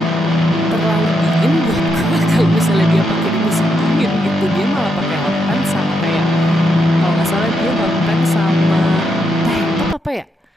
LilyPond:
\new Staff \with { instrumentName = "Distorted electric guitar" } { \time 4/4 \key e \minor \tempo 4 = 121 <e g b e'>8 <g b e'>8 <e g b e'>8 <g b e'>8 <e g b e'>8 <e g b e'>8 <e g b e'>8 <g b e'>8 | <a, e a c' e'>8 <a c' e'>8 <a, e a c' e'>8 <a c' e'>8 <e a c' e'>8 <a, e a c' e'>8 <e a c' e'>8 <a c' e'>8 | <g, d g b d'>8 <g b d'>8 <g, d g b d'>8 <g b d'>8 <d g b d'>8 <g, d g b d'>8 <d g b d'>8 <g b d'>8 | <e g b e'>8 <g b e'>8 <e g b e'>8 <g b e'>8 <e g b e'>8 <e g b e'>8 <e g b e'>8 <g b e'>8 |
<e g b e'>4 <e g b e'>4 <e g b e'>8 <g b e'>8 <e g b e'>8 <g b e'>8 | }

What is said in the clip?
terlalu dingin buat gue kalau misalnya dia pakai di musim dingin gitu dia malah pakai hot pants sama kayak kalau nggak salah dia hot pants sama tank top apa ya?